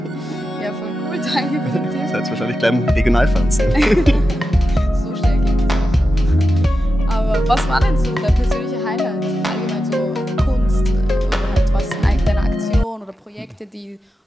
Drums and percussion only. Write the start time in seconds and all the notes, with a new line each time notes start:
2.89 kick, closed hi-hat
3.36 closed hi-hat
3.59 closed hi-hat
3.71 closed hi-hat
3.83 clap, closed hi-hat
4.06 closed hi-hat
4.30 closed hi-hat
4.41 cross-stick
4.53 kick, closed hi-hat
4.61 closed hi-hat
4.69 closed hi-hat
4.77 kick, closed hi-hat
5.23 closed hi-hat
5.47 closed hi-hat
5.59 closed hi-hat
5.70 clap, closed hi-hat
5.94 kick, closed hi-hat
6.17 closed hi-hat
6.41 closed hi-hat
6.49 closed hi-hat
6.56 closed hi-hat
6.64 kick, closed hi-hat
7.11 closed hi-hat
7.34 closed hi-hat
7.46 closed hi-hat
7.58 clap, closed hi-hat
7.81 closed hi-hat
8.05 closed hi-hat
8.17 cross-stick
8.28 kick, closed hi-hat
8.36 closed hi-hat
8.44 closed hi-hat
8.52 closed hi-hat
8.98 closed hi-hat
9.22 open hi-hat
9.45 clap, closed hi-hat
9.69 closed hi-hat
9.92 closed hi-hat
10.16 closed hi-hat
10.27 closed hi-hat
10.39 kick, closed hi-hat
10.86 closed hi-hat
11.09 closed hi-hat
11.21 closed hi-hat
11.33 clap, closed hi-hat
11.56 closed hi-hat
11.80 closed hi-hat
11.91 cross-stick
12.03 kick, closed hi-hat
12.11 closed hi-hat
12.19 closed hi-hat
12.27 kick, closed hi-hat
12.73 closed hi-hat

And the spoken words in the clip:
Ja, voll cool. Danke für den Tipp. Seid wahrscheinlich gleich im Regionalfernsehen. so schnell geht das also. Aber was war denn so dein persönlicher Highlight? Allgemein so Kunst oder halt was mhm. deine Aktion oder Projekte, die